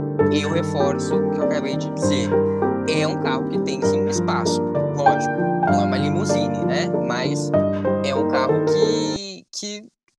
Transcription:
0.00 0.16 G2 soft
0.00 0.24 D3 soft
0.00 0.24 G3 soft
0.00 0.24 A3 soft
0.00 0.23 D4 soft
0.00 0.24 G4 medium
0.00 0.19 A4 medium
0.00 0.23 A#4 medium
0.00 0.23 C5 medium
0.19 1.98 G2 soft
0.19 0.80 A4 medium
0.51 0.99 D#3 soft
0.80 1.08 A#3 soft
0.80 1.09 C4 soft
0.80 1.11 G4 medium
1.11 1.60 G3 soft
1.11 1.41 A#4 medium
1.41 1.69 A#3 soft
1.41 1.69 C4 soft
1.41 2.02 D5 medium
1.73 2.21 D#3 soft
2.02 3.80 G2 soft
2.02 2.33 C5 medium
2.32 2.81 G3 soft
2.32 2.62 A#4 medium
2.62 2.90 A#3 soft
2.62 2.90 C4 soft
2.62 3.53 G4 medium
2.94 3.42 D#3 soft
3.24 3.51 A#3 soft
3.24 3.51 C4 soft
3.54 3.84 G3 soft
3.82 5.64 G2 soft
3.82 4.75 A#4 medium
4.16 4.64 F3 soft
4.45 4.73 A#3 soft
4.45 4.73 D4 soft
4.75 5.25 D3 soft
4.75 5.06 D5 medium
5.06 5.35 A#3 soft
5.06 5.35 D4 soft
5.06 5.61 G5 medium
5.38 5.87 F3 soft
5.63 5.69 G5 medium
5.67 7.50 G2 medium
5.67 6.30 F5 medium
5.99 6.49 D3 soft
6.29 6.58 A#3 soft
6.29 6.58 D4 soft
6.29 7.54 D5 medium
6.62 7.11 F3 soft
6.94 7.21 A#3 soft
6.94 7.21 D4 soft
7.25 7.55 D3 soft
7.54 9.16 G2 soft
7.54 7.85 D#5 medium
7.85 8.36 G3 soft
7.85 8.16 C5 medium
8.16 8.45 A#3 soft
8.16 8.45 D#4 soft
8.16 8.32 A#4 medium
8.33 8.49 C5 medium
8.49 9.02 D#3 soft
8.49 8.65 A4 medium
8.67 8.82 A#4 medium
8.82 9.12 A#3 soft
8.82 9.12 D#4 soft
8.82 9.16 A4 medium

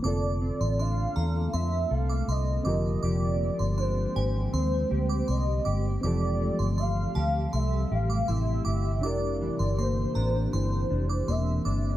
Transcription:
0.00 0.12 E3 medium
0.00 0.41 A#3 medium
0.00 2.62 C4 medium
0.00 0.45 D4 medium
0.00 0.40 D6 medium
0.04 0.49 F1 loud
0.04 2.62 D3 medium
0.04 6.00 D3 medium
0.04 2.64 A3 medium
0.04 6.00 A#3 medium
0.04 2.64 C4 medium
0.04 2.64 F4 medium
0.04 2.63 F4 medium
0.04 1.15 A4 medium
0.04 2.64 A4 medium
0.04 0.82 D5 medium
0.42 1.53 C4 medium
0.61 1.06 A1 medium
0.61 0.78 C6 medium
0.79 3.44 D4 medium
0.79 1.54 F5 medium
0.79 1.15 C6 medium
1.16 1.47 E2 medium
1.16 1.90 A4 medium
1.16 1.34 A#5 medium
1.53 1.84 F2 medium
1.53 3.40 C4 medium
1.53 1.94 E5 medium
1.53 1.71 C6 medium
1.91 2.21 C2 medium
1.91 2.74 A4 medium
1.91 2.32 F5 medium
2.09 2.28 D6 medium
2.28 2.58 C2 medium
2.28 3.07 D#5 medium
2.28 2.47 C6 medium
2.64 2.96 F1 medium
2.64 5.62 D3 medium
2.64 3.03 F3 medium
2.64 6.00 G#3 medium
2.64 5.61 C4 medium
2.64 6.00 C4 medium
2.64 11.96 G4 medium
2.64 5.62 G4 medium
2.64 2.83 D6 medium
2.69 5.63 A#4 medium
3.03 3.49 F1 loud
3.03 6.03 F3 medium
3.03 4.15 G4 medium
3.03 3.81 D5 loud
3.03 3.39 D6 medium
3.41 4.52 C4 medium
3.59 4.05 G1 loud
3.59 3.76 C6 medium
3.78 5.28 D4 medium
3.78 4.54 C5 medium
3.78 4.14 C6 medium
4.16 4.46 G#1 medium
4.16 4.91 G4 medium
4.16 4.34 G#5 medium
4.53 4.84 D#2 loud
4.53 6.40 C4 medium
4.53 5.31 C5 loud
4.53 4.71 C6 medium
4.91 5.21 D2 loud
4.91 5.65 G4 medium
5.09 5.27 D6 medium
5.28 5.59 C2 medium
5.28 5.85 D#5 medium
5.28 5.46 C6 medium
5.65 5.96 G1 loud
5.65 6.04 G4 medium
5.65 5.83 D6 medium
6.01 6.49 F1 loud
6.01 11.96 C3 medium
6.01 8.99 E3 medium
6.01 9.03 F3 medium
6.01 9.00 G3 medium
6.01 9.00 A3 medium
6.01 8.98 C4 medium
6.01 9.00 C4 medium
6.01 7.15 G4 medium
6.01 9.00 G4 medium
6.01 6.81 D5 loud
6.01 6.39 D6 medium
6.06 9.01 A4 medium
6.41 7.53 A3 medium
6.59 7.05 G1 medium
6.59 6.77 C6 medium
6.78 7.57 F5 loud
6.78 7.14 C6 medium
7.15 7.46 D2 medium
7.15 7.91 G4 medium
7.15 7.33 A5 medium
7.53 7.84 C2 loud
7.53 9.11 A3 medium
7.53 7.94 E5 loud
7.53 7.71 C6 medium
7.91 8.21 A1 medium
7.91 8.65 G4 medium
7.91 8.31 F5 loud
8.10 8.27 D6 medium
8.28 8.58 A1 medium
8.28 9.03 E4 medium
8.28 9.07 E5 loud
8.28 8.46 C6 medium
8.65 9.04 G1 medium
8.65 11.96 G4 medium
8.65 8.83 D6 medium
9.01 9.48 F1 loud
9.01 11.96 E3 medium
9.01 11.96 C4 medium
9.01 11.96 D4 medium
9.01 10.15 D4 medium
9.01 11.96 E4 medium
9.01 11.96 G4 medium
9.01 9.39 D6 medium
9.05 11.96 A#4 medium
9.05 9.82 D5 loud
9.41 10.51 E3 medium
9.59 10.05 G1 medium
9.59 9.77 C6 medium
9.78 11.27 A#3 medium
9.78 10.54 C5 loud
9.78 10.14 C6 medium
10.15 10.46 A1 medium
10.15 10.90 D4 medium
10.15 10.33 A#5 medium
10.53 10.83 G1 medium
10.53 11.96 E3 medium
10.53 11.31 C5 loud
10.53 10.71 C6 medium
10.90 11.21 F1 loud
10.90 11.65 D4 medium
11.09 11.27 D6 medium
11.28 11.58 E1 medium
11.28 11.96 A#3 medium
11.28 11.85 E5 medium
11.28 11.46 C6 medium
11.65 11.96 G1 medium
11.65 11.96 D4 medium
11.65 11.83 D6 medium

